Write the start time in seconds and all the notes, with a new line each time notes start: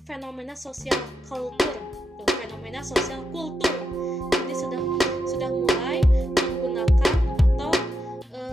0.57 F4 C5 G5 G#5
0.91 snare
1.60 snare
2.28 snare
2.96 snare
3.30 C6
3.64 snare
4.32 snare
5.00 snare
5.69 snare
6.03 G#5, kick
6.37 snare
6.88 kick
7.05 snare
7.14 kick
7.39 kick
7.73 snare